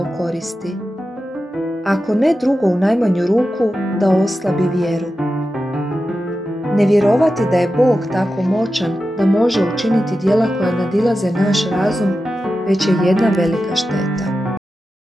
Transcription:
<<
  \new Staff \with { instrumentName = "Grand piano" } { \time 4/4 \key a \minor \tempo 4 = 82 e''2 b'4. r8 | a'4 e'8 g'8 f'8 e'8 f'8 g'8 | gis'8 a'8 b'8 gis'8 a'4 g'8 f'16 e'16 | g'16 a'16 g'16 a'16 b'4 a'2 |
fis'2 g'2 | }
  \new Staff \with { instrumentName = "Grand piano" } { \clef bass \time 4/4 \key a \minor << { b8 a16 g16 a16 b16 c'16 d'16 e'8 d'16 c'16 b16 c'16 d'16 e'16 | d'8 c'8 b4 a4 d'4~ | d'4 b8 e'8 c'2 | b8 e'8 d'16 c'16 b8 a16 c'16 b8 a8 g16 a16 |
b16 c'8 b16 a8 g16 fis16 g8 a16 b16 g4 | } \\ { e2 e4. r8 | r8 a8 g16 f16 e8 d16 f16 e8 d8 c16 d16 | e16 f8 e16 d8 c16 b,16 c8 d16 e16 c4 | e4 b,8 d8 c8 b,8 c8 d8 |
dis8 e8 fis8 dis8 e4 d8 c16 b,16 | } >> }
>>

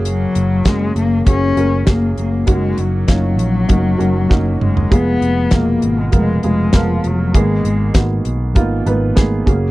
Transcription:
<<
  \new Staff \with { instrumentName = "Upright piano" } { \time 4/4 \key aes \dorian \tempo 4 = 99 <bes des' ges' aes'>4 <bes des' ges' aes'>4 <bes des' ges' aes'>8 <bes des' ges' bes'>8 <bes des' ges' aes'>4 | <bes des' ees' ges'>4 <bes des' ees' f'>4 <bes des' ees' ges'>8 <bes des' ees' ges'>8 <bes des' ees' ges'>4 | <aes ces' f' aes'>4 <ces aes f' bes'>4 <aes ces' f' bes'>8 <aes ces' f' aes'>8 <aes ces' f' bes'>4 | <bes ces' ees' aes'>4 <bes ces' ees' ges'>4 <bes ces' ees' f'>8 <bes ces' ees' ces''>8 <bes ces' ees' aes'>8 <bes des' ges' aes'>8 | }
  \new Staff \with { instrumentName = "Upright piano" } { \clef bass \time 4/4 \key aes \dorian des4 r2. | ges4. r2 r8 | f4. r2 r8 | <aes, ees>4. r2 des8 | }
  \new Staff \with { instrumentName = "Cello" } { \clef bass \time 4/4 \key aes \dorian ges4 aes8 bes8 des'4 bes8 bes8 | aes8 ges2. aes8 | ces'4 bes8. aes16 aes8 aes8 f8 ges8 | aes4 r2. | }
  \new Staff \with { instrumentName = "Picked electric bass" } { \clef bass \time 4/4 \key aes \dorian ges,,8 ges,,8 ges,,8 ges,,8 ges,,8 ges,,8 ges,,8 ges,,8 | ges,,8 ges,,8 ges,,8 bes,,8 ges,,8 ges,,8 ges,,8 ges,,8 | f,,8 f,,8 f,,8 aes,,8 f,,8 f,,8 f,,8 f,,8 | aes,,8 aes,,8 aes,,8 ces,8 aes,,8 aes,,8 aes,,8 ges,,8 | }
  \new DrumStaff \with { instrumentName = "Drums" } \drummode { \time 4/4 hh8 hh8 <hh bd sn>8 hh8 <hh bd>8 hh8 <hh bd sn>8 hh8 | <hh bd>8 hh8 <hh bd sn>8 hh8 <hh bd>8 hh8 <bd sn>8 toml16 tomfh16 | <hh bd>8 hh8 <hh bd sn>8 hh8 <hh bd>8 hh8 <hh bd sn>8 hh8 | <hh bd>8 hh8 <hh bd sn>8 hh8 <hh bd>8 hh8 <hh bd sn>8 <hh bd>8 | }
>>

